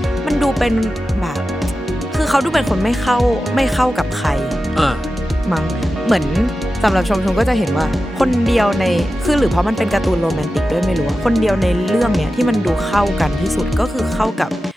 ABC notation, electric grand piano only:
X:1
M:4/4
L:1/16
Q:1/4=114
K:F#
V:1 name="Electric grand piano"
[A,CFc]8- [A,CFc]2 [A,CFc] [A,CFc]4- [A,CFc] | [B,DGd]8- [B,DGd]2 [B,DGd] [B,DGd]4- [B,DGd] | [A,DFd]8- [A,DFd]2 [A,DFd]3 [A,DFd]3 | [A,CFc]8- [A,CFc]2 [A,CFc] [A,CFc]4- [A,CFc] |
[A,CFc]8- [A,CFc]2 [A,CFc] [A,CFc]4- [A,CFc] | [B,DGd]8- [B,DGd]2 [B,DGd] [B,DGd]4- [B,DGd] | [A,DFd]8- [A,DFd]2 [A,DFd]2 z4 |]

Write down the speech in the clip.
มันดูเป็นแบบคือเขาดูเป็นคนไม่เข้าไม่เข้ากับใครอ่ามั้งเหมือนสำหรับชมชมก็จะเห็นว่าคนเดียวในคือหรือเพราะมันเป็นการ์ตูนโรแมนติกด้วยไม่รู้ว่าคนเดียวในเรื่องเนี้ยที่มันดูเข้ากันที่สุดก็คือเข้ากับ